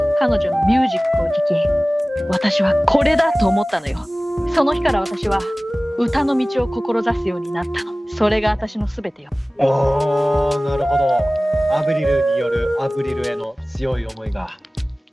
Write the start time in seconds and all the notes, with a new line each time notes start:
Already playing: D5
0.53 G5
0.91 E5
1.30 D5
2.08 C5
2.48 D5
2.87 E5
3.27 F5
4.05 F4
5.26 A4
5.70 A#4
6.16 G4
6.64 F4
9.56 G#4
10.81 F5
11.19 D#5
12.01 C#5
12.41 A#4
12.80 G#4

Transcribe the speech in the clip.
彼女のミュージックを聴き私はこれだと思ったのよ。その日から私は歌の道を志すようになったの。それが私の全てよ。おーなるほど。アブリルによるアブリルへの強い思いが